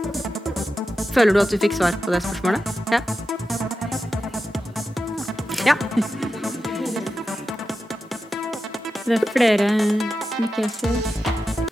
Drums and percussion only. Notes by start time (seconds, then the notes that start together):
0.04 closed hi-hat
0.14 open hi-hat
0.25 closed hi-hat
0.35 closed hi-hat
0.46 closed hi-hat
0.56 open hi-hat
0.67 closed hi-hat
0.77 closed hi-hat
0.88 closed hi-hat
0.98 open hi-hat
1.09 closed hi-hat
1.19 closed hi-hat
1.30 closed hi-hat
1.40 open hi-hat
1.51 closed hi-hat
1.61 closed hi-hat
1.72 closed hi-hat
1.82 open hi-hat
1.93 closed hi-hat
2.03 closed hi-hat
2.14 closed hi-hat
2.24 open hi-hat
2.34 closed hi-hat
2.45 closed hi-hat
2.55 closed hi-hat
2.66 open hi-hat
2.76 closed hi-hat
2.87 closed hi-hat
2.97 closed hi-hat
3.08 open hi-hat
3.18 closed hi-hat
3.29 closed hi-hat
3.39 closed hi-hat
3.50 open hi-hat
3.60 closed hi-hat
3.71 closed hi-hat
3.81 closed hi-hat
3.92 open hi-hat
4.02 closed hi-hat
4.13 kick, closed hi-hat
4.23 closed hi-hat
4.34 open hi-hat
4.44 closed hi-hat
4.55 kick, closed hi-hat
4.65 closed hi-hat
4.76 open hi-hat
4.86 closed hi-hat
4.97 kick, closed hi-hat
5.07 closed hi-hat
5.18 open hi-hat
5.28 closed hi-hat
5.39 kick, closed hi-hat
5.49 closed hi-hat
5.60 open hi-hat
5.70 closed hi-hat
5.81 kick, closed hi-hat
5.91 closed hi-hat
6.02 open hi-hat
6.12 closed hi-hat
6.23 kick, closed hi-hat
6.33 closed hi-hat
6.44 open hi-hat
6.54 closed hi-hat
6.65 kick, closed hi-hat
6.75 closed hi-hat
6.86 open hi-hat
6.96 closed hi-hat
7.06 kick, closed hi-hat
7.17 closed hi-hat
7.27 open hi-hat
7.38 closed hi-hat
7.48 kick, closed hi-hat
7.59 closed hi-hat
7.69 kick, open hi-hat
7.80 closed hi-hat
7.90 kick, closed hi-hat
8.01 closed hi-hat
8.11 kick, open hi-hat
8.22 closed hi-hat
8.32 kick, closed hi-hat
8.43 closed hi-hat
8.53 kick, open hi-hat
8.64 closed hi-hat
8.74 kick, closed hi-hat
8.85 closed hi-hat
8.95 kick, open hi-hat
9.06 closed hi-hat
9.16 kick, closed hi-hat
9.27 kick, closed hi-hat
9.37 kick, open hi-hat
9.48 kick, closed hi-hat
9.58 kick, closed hi-hat
9.69 kick, closed hi-hat
9.79 kick, open hi-hat
9.90 kick, closed hi-hat
10.00 kick, closed hi-hat
10.11 kick, closed hi-hat
10.21 kick, open hi-hat
10.32 kick, closed hi-hat
10.63 closed hi-hat
10.68 closed hi-hat
10.74 closed hi-hat
10.79 closed hi-hat
10.84 kick, closed hi-hat, crash
10.95 closed hi-hat
11.05 open hi-hat
11.16 closed hi-hat
11.26 kick, clap, closed hi-hat
11.37 closed hi-hat
11.47 open hi-hat
11.58 closed hi-hat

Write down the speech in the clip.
Føler du at du fikk svar på det spørsmålet? Ja. ja. Det er flere som ikke jeg ser.